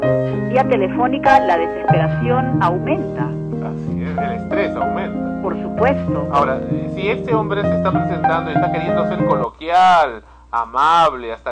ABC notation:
X:1
M:3/4
L:1/8
Q:1/4=96
K:Ebmix
V:1 name="Grand piano"
[ce]4 [ea]2 | [eg]4 z2 | [K:Fm] z f e f3 | e c c3 z |
e f g f e c |]
V:2 name="Grand piano" clef=bass
C, A, C E C A | E,, B,, E, G, E, B, | [K:Fm] F,, A, E A, C A, | F,, E, B, E, G, E, |
F,, E, C E, A, E, |]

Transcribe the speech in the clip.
Así es. Vía telefónica la desesperación aumenta, Así es, el estrés aumenta. por supuesto. Ahora, eh, si este hombre se está presentando y está queriendo ser coloquial, amable, hasta